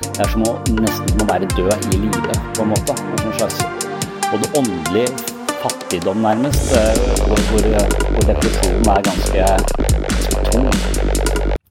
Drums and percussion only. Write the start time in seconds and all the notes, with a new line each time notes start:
0.03 closed hi-hat
0.14 closed hi-hat
0.24 kick, closed hi-hat
0.45 closed hi-hat
0.66 kick, closed hi-hat
0.77 cross-stick
0.87 closed hi-hat
1.08 kick, closed hi-hat
1.19 cross-stick, closed hi-hat
1.29 cross-stick, closed hi-hat
1.50 kick, closed hi-hat
1.71 closed hi-hat
1.82 closed hi-hat
1.92 kick, closed hi-hat
2.13 closed hi-hat
2.24 cross-stick
2.34 kick, closed hi-hat
2.55 closed hi-hat
2.76 kick, closed hi-hat
2.87 closed hi-hat
2.97 closed hi-hat
3.18 kick, closed hi-hat
3.39 closed hi-hat
3.50 closed hi-hat
3.60 kick, closed hi-hat
3.81 closed hi-hat
4.02 kick, closed hi-hat
4.23 closed hi-hat
4.44 kick, closed hi-hat
4.55 closed hi-hat
4.65 closed hi-hat
4.86 kick, closed hi-hat
5.07 kick, closed hi-hat
5.18 closed hi-hat
5.28 kick, closed hi-hat
5.49 kick, closed hi-hat
5.70 kick, closed hi-hat
5.81 kick
5.91 kick, closed hi-hat
6.02 kick
6.33 high tom
6.44 mid tom
6.53 kick, closed hi-hat, crash
6.74 kick, snare, closed hi-hat
6.86 closed hi-hat
6.95 closed hi-hat
7.16 closed hi-hat
7.37 snare, closed hi-hat
7.49 cross-stick
7.58 closed hi-hat
7.79 closed hi-hat
7.91 cross-stick, closed hi-hat
8.00 cross-stick, closed hi-hat
8.21 kick, closed hi-hat
8.42 snare, closed hi-hat
8.54 closed hi-hat
8.63 closed hi-hat
8.84 closed hi-hat
8.96 cross-stick
9.05 snare, closed hi-hat
9.26 closed hi-hat
9.47 closed hi-hat
9.59 cross-stick, closed hi-hat
9.68 closed hi-hat
9.89 kick, closed hi-hat
10.10 kick, snare, closed hi-hat
10.21 closed hi-hat
10.31 closed hi-hat
10.52 closed hi-hat
10.73 snare, closed hi-hat
10.84 cross-stick
10.94 closed hi-hat
11.15 closed hi-hat
11.26 cross-stick, closed hi-hat
11.36 cross-stick, closed hi-hat